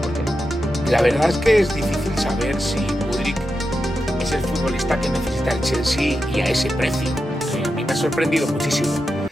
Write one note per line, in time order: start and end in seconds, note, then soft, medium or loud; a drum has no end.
0.00 1.44 D2 medium
0.00 3.33 D3 medium
0.00 1.44 F3 medium
0.00 1.44 A3 medium
0.00 1.44 F4 medium
0.00 0.11 F4 medium
0.00 1.44 A4 medium
0.00 closed hi-hat medium
0.00 tambourine soft
0.15 0.22 D4 medium
0.15 closed hi-hat soft
0.27 0.40 D3 medium
0.27 0.40 A3 medium
0.27 0.40 D4 medium
0.27 0.41 F4 medium
0.27 0.34 F4 medium
0.27 0.40 G5 medium
0.27 closed hi-hat medium
0.27 tambourine medium
0.39 0.46 D4 medium
0.39 closed hi-hat soft
0.39 tambourine soft
0.51 0.58 F4 medium
0.51 closed hi-hat medium
0.51 tambourine soft
0.63 0.84 D3 medium
0.63 0.84 A3 medium
0.63 0.84 D4 medium
0.63 0.70 D4 medium
0.63 0.84 F4 medium
0.63 0.84 D5 medium
0.63 closed hi-hat soft
0.75 0.82 D4 medium
0.75 closed hi-hat medium
0.75 tambourine medium
0.87 1.07 D3 medium
0.87 1.07 A3 medium
0.87 1.07 D4 medium
0.87 0.94 D4 medium
0.87 1.07 F4 medium
0.87 1.07 D5 medium
0.87 closed hi-hat soft
0.87 tambourine soft
0.98 1.06 F4 medium
0.98 closed hi-hat medium
0.98 tambourine soft
1.10 1.32 D3 medium
1.10 1.32 A3 medium
1.10 1.32 D4 medium
1.10 1.18 D4 medium
1.10 1.32 F4 medium
1.10 1.32 D5 medium
1.10 closed hi-hat soft
1.22 1.30 D4 medium
1.22 closed hi-hat medium
1.22 tambourine medium
1.34 1.42 D4 medium
1.34 closed hi-hat soft
1.34 tambourine soft
1.46 3.34 G1 medium
1.46 1.60 G2 medium
1.46 3.34 G3 medium
1.46 5.23 A#3 medium
1.46 1.60 A#3 medium
1.46 1.60 D4 medium
1.46 3.34 G4 medium
1.46 1.60 G4 medium
1.46 1.53 G4 medium
1.46 5.23 A#4 medium
1.46 1.60 D5 loud
1.46 closed hi-hat medium
1.46 tambourine soft
1.58 1.65 G3 medium
1.58 closed hi-hat soft
1.70 1.77 G4 medium
1.70 closed hi-hat medium
1.70 tambourine medium
1.82 1.95 G2 medium
1.82 1.89 G3 medium
1.82 1.95 A#3 medium
1.82 1.95 D4 medium
1.82 1.95 G4 medium
1.82 1.95 D5 medium
1.82 closed hi-hat soft
1.82 tambourine soft
1.94 2.01 D#4 medium
1.94 closed hi-hat medium
1.94 tambourine soft
2.06 2.13 G3 medium
2.06 closed hi-hat soft
2.17 2.31 G2 medium
2.17 2.31 A#3 medium
2.17 2.31 D4 medium
2.17 2.25 D#4 medium
2.17 2.31 G4 medium
2.17 2.31 G5 medium
2.17 closed hi-hat medium
2.17 tambourine medium
2.30 2.37 G3 medium
2.30 closed hi-hat soft
2.30 tambourine soft
2.41 2.49 D4 medium
2.41 closed hi-hat medium
2.41 tambourine soft
2.53 2.74 G2 medium
2.53 2.61 G3 medium
2.53 2.74 A#3 medium
2.53 2.74 D4 medium
2.53 2.74 G4 medium
2.53 2.74 D5 medium
2.53 closed hi-hat soft
2.65 2.73 G3 medium
2.65 closed hi-hat medium
2.65 tambourine medium
2.77 2.97 G2 medium
2.77 2.84 G3 medium
2.77 2.97 A#3 medium
2.77 2.97 D4 medium
2.77 2.97 G4 medium
2.77 2.97 D5 medium
2.77 closed hi-hat soft
2.77 tambourine soft
2.89 2.96 D4 medium
2.89 closed hi-hat medium
2.89 tambourine soft
3.01 3.22 G2 medium
3.01 3.08 G3 medium
3.01 3.22 A#3 medium
3.01 3.22 D4 medium
3.01 3.22 G4 medium
3.01 3.22 D5 loud
3.01 closed hi-hat soft
3.13 3.20 G3 medium
3.13 closed hi-hat medium
3.13 tambourine medium
3.25 3.32 G3 medium
3.25 closed hi-hat medium
3.25 tambourine soft
3.36 5.25 F1 medium
3.36 7.13 C3 medium
3.36 3.50 F3 loud
3.36 5.25 F3 medium
3.36 3.50 A#3 medium
3.36 3.50 C4 medium
3.36 5.25 F4 medium
3.36 3.50 F4 medium
3.36 3.44 A#4 medium
3.36 3.50 C5 loud
3.36 closed hi-hat medium
3.36 tambourine soft
3.49 3.56 C4 medium
3.49 closed hi-hat soft
3.60 3.68 A#4 medium
3.60 closed hi-hat medium
3.60 tambourine medium
3.72 3.86 F3 medium
3.72 3.86 A#3 medium
3.72 3.80 C4 medium
3.72 3.86 C4 medium
3.72 3.86 F4 medium
3.72 3.86 C5 medium
3.72 closed hi-hat soft
3.72 tambourine soft
3.84 3.91 G4 medium
3.84 closed hi-hat medium
3.84 tambourine soft
3.96 4.03 C4 medium
3.96 closed hi-hat soft
4.08 4.21 F3 medium
4.08 4.21 A#3 medium
4.08 4.21 C4 medium
4.08 4.21 F4 medium
4.08 4.15 G4 medium
4.08 4.21 D#5 medium
4.08 closed hi-hat medium
4.08 tambourine medium
4.20 4.27 C4 medium
4.20 closed hi-hat soft
4.20 tambourine soft
4.32 4.39 G4 medium
4.32 closed hi-hat medium
4.32 tambourine soft
4.44 4.65 F3 medium
4.44 4.65 A#3 medium
4.44 4.51 C4 medium
4.44 4.65 C4 medium
4.44 4.65 F4 medium
4.44 4.65 C5 medium
4.44 closed hi-hat soft
4.55 4.63 C4 medium
4.55 closed hi-hat medium
4.55 tambourine medium
4.67 4.88 F3 medium
4.67 4.88 A#3 medium
4.67 4.75 C4 medium
4.67 4.88 C4 medium
4.67 4.88 F4 medium
4.67 4.88 C5 medium
4.67 closed hi-hat medium
4.67 tambourine soft
4.79 4.87 G4 medium
4.79 closed hi-hat medium
4.79 tambourine soft
4.91 5.13 F3 medium
4.91 5.13 A#3 medium
4.91 4.99 C4 medium
4.91 5.13 C4 medium
4.91 5.13 F4 medium
4.91 5.13 C5 loud
4.91 closed hi-hat soft
5.03 5.10 C4 medium
5.03 closed hi-hat medium
5.03 tambourine medium
5.15 5.22 C4 medium
5.15 closed hi-hat medium
5.15 tambourine soft
5.27 7.15 C2 medium
5.27 5.40 C3 loud
5.27 7.15 D#3 medium
5.27 5.40 G3 medium
5.27 7.15 G3 medium
5.27 5.40 C4 medium
5.27 5.40 D#4 medium
5.27 7.15 D#4 medium
5.27 5.34 G4 medium
5.27 7.15 G4 medium
5.27 5.40 C5 loud
5.27 closed hi-hat medium
5.27 tambourine soft
5.39 5.46 C4 medium
5.39 closed hi-hat soft
5.50 5.58 G4 medium
5.50 closed hi-hat medium
5.50 tambourine medium
5.63 5.76 C3 medium
5.63 5.76 G3 medium
5.63 5.70 C4 medium
5.63 5.76 C4 medium
5.63 5.76 D#4 medium
5.63 5.76 C5 medium
5.63 closed hi-hat medium
5.63 tambourine soft
5.74 5.82 D#4 medium
5.74 closed hi-hat medium
5.74 tambourine soft
5.86 5.94 C4 medium
5.86 closed hi-hat soft
5.98 6.12 C3 medium
5.98 6.12 G3 medium
5.98 6.12 C4 medium
5.98 6.12 D#4 medium
5.98 6.06 F4 medium
5.98 6.12 D#5 medium
5.98 closed hi-hat medium
5.98 tambourine medium
6.10 6.18 C4 medium
6.10 closed hi-hat medium
6.10 tambourine soft
6.22 6.29 G4 medium
6.22 closed hi-hat medium
6.22 tambourine soft
6.34 6.44 C3 medium
6.34 6.44 G3 medium
6.34 6.41 C4 medium
6.34 6.44 C4 medium
6.34 6.44 D#4 medium
6.34 6.44 C5 medium
6.34 closed hi-hat soft
6.46 6.60 C3 medium
6.46 6.60 G3 medium
6.46 6.53 C4 medium
6.46 6.60 C4 medium
6.46 6.60 D#4 medium
6.46 6.60 D#5 medium
6.46 closed hi-hat medium
6.46 tambourine medium
6.58 6.65 C4 medium
6.58 closed hi-hat medium
6.58 tambourine soft
6.69 6.77 A4 loud
6.69 closed hi-hat medium
6.69 tambourine soft
6.82 6.95 C3 medium
6.82 6.95 G3 medium
6.82 6.89 C4 medium
6.82 6.95 C4 medium
6.82 6.95 D#4 medium
6.82 6.95 D#5 loud
6.82 closed hi-hat soft
6.93 7.01 C4 medium
6.93 closed hi-hat medium
6.93 tambourine medium
7.05 7.13 C4 medium
7.05 closed hi-hat medium
7.05 tambourine soft
7.17 7.31 D3 loud
7.17 9.28 D3 medium
7.17 9.06 F3 medium
7.17 7.31 A3 medium
7.17 9.06 A3 medium
7.17 7.31 D4 medium
7.17 7.31 F4 medium
7.17 9.06 F4 medium
7.17 7.25 A4 medium
7.17 9.06 A4 medium
7.17 7.31 D5 loud
7.17 closed hi-hat medium
7.29 7.37 D4 medium
7.41 7.49 A4 medium
7.41 open hi-hat loud
7.53 7.66 D3 medium
7.53 7.66 A3 medium
7.53 7.66 D4 medium
7.53 7.60 D4 medium
7.53 7.66 F4 medium
7.53 7.66 D5 medium
7.53 closed hi-hat medium
7.65 7.72 F4 medium
7.65 closed hi-hat medium
7.77 7.84 D4 medium
7.89 8.02 D3 medium
7.89 8.02 A3 medium
7.89 8.02 D4 medium
7.89 7.96 F4 medium
7.89 8.02 F4 medium
7.89 8.02 G5 medium
7.89 open hi-hat loud
8.01 8.08 D4 medium
8.01 closed hi-hat medium
8.12 8.20 F4 medium
8.12 closed hi-hat medium
8.25 8.46 D3 medium
8.25 8.46 A3 medium
8.25 8.46 D4 medium
8.25 8.32 D4 medium
8.25 8.46 F4 medium
8.25 8.46 D5 medium
8.25 closed hi-hat soft
8.36 8.44 D4 medium
8.36 open hi-hat loud
8.48 8.69 D3 medium
8.48 8.69 A3 medium
8.48 8.69 D4 medium
8.48 8.56 D4 medium
8.48 8.69 F4 medium
8.48 8.69 D5 medium
8.48 closed hi-hat medium
8.60 8.68 F4 medium
8.60 closed hi-hat medium
8.72 8.94 D3 medium
8.72 8.94 A3 medium
8.72 8.94 D4 medium
8.72 8.79 D4 medium
8.72 8.94 F4 medium
8.72 8.94 D5 loud
8.84 8.91 D4 medium
8.84 open hi-hat loud
8.96 9.03 D4 medium
8.96 closed hi-hat medium
9.07 9.21 G2 medium
9.07 9.28 G3 medium
9.07 9.28 A#3 medium
9.07 9.21 A#3 medium
9.07 9.21 D4 medium
9.07 9.28 G4 medium
9.07 9.21 G4 medium
9.07 9.15 G4 medium
9.07 9.28 A#4 medium
9.07 9.21 D5 loud
9.07 closed hi-hat medium
9.20 9.27 G3 medium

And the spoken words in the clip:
¿por qué no? La verdad es que es difícil saber si Mudrik es el futbolista que necesita el Chelsea y a ese precio. Eh, a mí me ha sorprendido muchísimo.